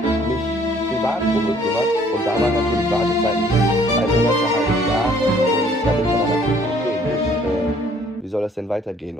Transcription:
<<
  \new Staff \with { instrumentName = "Violin section" } { \time 3/4 \key d \minor \tempo 4 = 154 e''8 e''2~ e''8 | e''4 bes''4 a''8 g''8 | f''8 f''2~ f''8 | \key g \minor g''8 bes''8 d'''8 bes''8 c'''8 bes''8 |
fis''4 c'''4 bes''8 a''8 | d''8 f''8 a''8 g''8 ees''4 | ees''4 d''4 r4 | }
  \new Staff \with { instrumentName = "Violin section" } { \time 3/4 \key d \minor e'8 e'2~ e'8 | e'4 bes'4 a'8 g'8 | f'8 f'2~ f'8 | \key g \minor g'8 bes'8 d''8 bes'8 c''8 bes'8 |
fis'4 c''4 bes'8 a'8 | d'8 f'8 a'8 g'8 ees'4 | ees'4 d'4 r4 | }
  \new Staff \with { instrumentName = "Cello section" } { \time 3/4 \key d \minor a4 g4 a4 | a4 cis'4 e'4 | d'4 f4 a4 | \key g \minor g4 bes4 d'4~ |
d'4 c'2 | bes4 d'4 c'4 | bes2~ bes8 r8 | }
  \new Staff \with { instrumentName = "Viola section" } { \time 3/4 \key d \minor << { cis'8 r2 r8 | e'8 r2 r8 | d'8 r2 r8 | \key g \minor d'2.~ |
d'2. | d'2 c'4 | bes2 a8 r8 | } \\ { a8 r2 r8 | a8 r2 r8 | a8 r2 r8 | d8 g8 bes8 d8 r4 |
fis8 a8 c'8 fis8 r4 | d8 d8 g8 d8 r4 | d8 d8 g8 d8 r4 | } >> }
  \new Staff \with { instrumentName = "Double bass section" } { \clef bass \time 3/4 \key d \minor d,4 r2 | cis,4 r2 | d,4 r2 | \key g \minor bes,,8 bes,,8 bes,,8 bes,,8 r4 |
a,,8 a,,8 a,,8 a,,8 r4 | bes,,8 bes,,8 bes,,8 bes,,8 r4 | d,8 d,8 d,8 d,8 r4 | }
>>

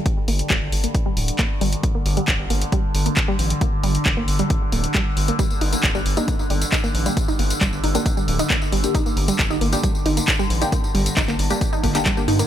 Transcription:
<<
  \new Staff \with { instrumentName = "Synth stab" } { \time 4/4 \key g \minor \tempo 4 = 135 r1 | r1 | r1 | r4. r16 <bes d' g'>16 r4. r16 <bes d' g'>16 |
r4. r16 <bes d' g'>16 r4. r16 <bes d' g'>16 | r4. r16 <bes d' g'>16 r4. r16 <bes d' g'>16 | r4. r16 <bes d' g'>16 r8. <bes d' g'>16 r16 <bes d' g'>16 r8 | }
  \new Staff \with { instrumentName = "Synth arpeggio sound" } { \time 4/4 \key g \minor r8 bes16 r16 g16 r8 bes16 r16 g16 r8 bes16 r16 g16 r16 | r16 bes16 r16 g16 r8 bes16 r16 g16 r8 bes16 r16 g16 r8 | bes16 r16 g16 r8 bes16 r16 g16 r8 bes16 r16 g16 r8 bes16 | g16 r16 ees'16 bes16 r16 g16 r16 ees'16 bes16 r16 g16 r16 ees'16 bes16 r16 g16 |
r16 ees'16 bes16 r16 g16 r16 ees'16 bes16 r16 g16 r16 ees'16 bes16 r16 g16 r16 | ees'16 bes16 r16 g16 r16 ees'16 bes16 r16 g16 r16 ees'16 bes16 r16 g16 r16 ees'16 | bes16 r16 g16 r16 ees'16 bes16 r16 g16 r16 ees'16 bes16 r16 g16 r16 ees'16 bes16 | }
  \new Staff \with { instrumentName = "Synth drone" } { \clef bass \time 4/4 \key g \minor <g, d>1~ | <g, d>1~ | <g, d>1~ | <g, d>1~ |
<g, d>1~ | <g, d>1~ | <g, d>1 | }
  \new Staff \with { instrumentName = "Analog synth bass" } { \clef bass \time 4/4 \key g \minor r8 g,,16 r16 g,,16 g,,16 g,,16 r8. d,,16 r8. g,,16 r16 | r8 g,,16 r16 g,,16 g,,16 g,,16 r8. g,,16 r8. a,,16 r16 | r8 g,,16 r16 g,,16 g,,16 g,,16 r8. d,,16 r8. g,,16 r16 | r8 g,,16 r16 g,,16 g,,16 g,,16 r8. g,,16 r8. a,,16 r16 |
r8 g,,16 r16 g,,16 g,,16 g,,16 r8. d,,16 r8. g,,16 r16 | r8 g,,16 r16 g,,16 g,,16 g,,16 r8. g,,16 r8. a,,16 r16 | r8 g,,16 r16 g,,16 g,,16 g,,16 r8. g,,16 r8. g,16 r16 | }
  \new DrumStaff \with { instrumentName = "Drums" } \drummode { \time 4/4 <hh bd>8 hho16 hh16 <hc hh bd>8 hho16 hh16 <hh bd>8 hho16 hh16 <hc hh bd>8 hho16 hh16 | <hh bd>8 hho16 hh16 <hc hh bd>8 hho16 hh16 <hh bd>8 hho16 hh16 <hc hh bd>8 hho16 hh16 | <hh bd>8 hho16 hh16 <hc hh bd>8 hho16 hh16 <hh bd>8 hho16 hh16 <hc hh bd>8 hho16 hh16 | <hh bd tamb>16 tamb16 hho16 <hh tamb>16 <hc hh bd tamb>16 tamb16 hho16 <hh tamb>16 <hh bd tamb>16 tamb16 hho16 <hh tamb>16 <hc hh bd tamb>16 tamb16 hho16 <hh tamb>16 |
<hh bd tamb>16 tamb16 hho16 <hh tamb>16 <hc hh bd tamb>16 tamb16 hho16 <hh tamb>16 <hh bd tamb>16 tamb16 hho16 <hh tamb>16 <hc hh bd tamb>16 tamb16 hho16 <hh tamb>16 | <hh bd tamb>16 tamb16 hho16 <hh tamb>16 <hc hh bd tamb>16 tamb16 hho16 <hh tamb>16 <hh bd tamb>16 tamb16 hho16 <hh tamb>16 <hc hh bd tamb>16 tamb16 hho16 <hh tamb>16 | <hh bd tamb>16 tamb16 hho16 <hh tamb>16 <hc hh bd tamb>16 <hc tamb>16 hho16 <hh tamb>16 <hh bd tamb>16 tamb16 <hho bd>16 <hc hh tamb>16 <hc hh bd tamb>16 tamb16 hho16 <hh tamb>16 | }
>>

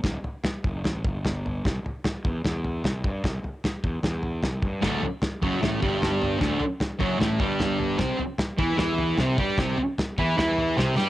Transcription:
<<
  \new Staff \with { instrumentName = "Distorted electric guitar" } { \clef bass \time 4/4 \key c \lydian \tempo 4 = 151 r1 | r1 | r1 | <d, d>8 r4 <fis, fis>8 <a, a>8 <g, g>4. |
<d, d>8 r4 <fis, fis>8 <a, a>8 <g, g>4. | <c c'>8 r4 <e e'>8 <e e'>4 <c c'>8 <g g'>8 | <c c'>8 r4 <e e'>8 <e e'>4 <c c'>8 <g g'>8 | }
  \new Staff \with { instrumentName = "Fingered electric bass" } { \clef bass \time 4/4 \key c \lydian d,,8 r4 fis,,8 a,,8 g,,4. | c,8 r4 e,8 e,4 c,8 g,8 | c,8 r4 e,8 e,4 c,8 g,8 | d,,8 r4 fis,,8 a,,8 g,,4. |
d,,8 r4 fis,,8 a,,8 g,,4. | c,8 r4 e,8 e,4 c,8 g,8 | c,8 r4 e,8 e,4 c,8 g,8 | }
  \new DrumStaff \with { instrumentName = "Drums" } \drummode { \time 4/4 <bd sn tomfh>8 tomfh8 <sn tomfh>8 <bd tomfh>8 <sn tomfh>8 <bd tomfh>8 <sn tomfh>8 tomfh8 | <bd sn tomfh>8 tomfh8 <sn tomfh>8 <bd tomfh>8 <sn tomfh>8 tomfh8 <sn tomfh>8 <bd tomfh>8 | <bd sn tomfh>8 tomfh8 <sn tomfh>8 <bd tomfh>8 <sn tomfh>8 tomfh8 <sn tomfh>8 <bd tomfh>8 | <bd sn tomfh>8 tomfh8 <sn tomfh>8 <bd tomfh>8 <sn tomfh>8 <bd tomfh>8 <sn tomfh>8 tomfh8 |
<bd sn tomfh>8 tomfh8 <sn tomfh>8 <bd tomfh>8 <sn tomfh>8 <bd tomfh>8 <sn tomfh>8 tomfh8 | <bd sn tomfh>8 tomfh8 <sn tomfh>8 <bd tomfh>8 <sn tomfh>8 tomfh8 <sn tomfh>8 <bd tomfh>8 | <bd sn tomfh>8 tomfh8 <sn tomfh>8 <bd tomfh>8 <sn tomfh>8 tomfh8 <sn tomfh>8 sn8 | }
>>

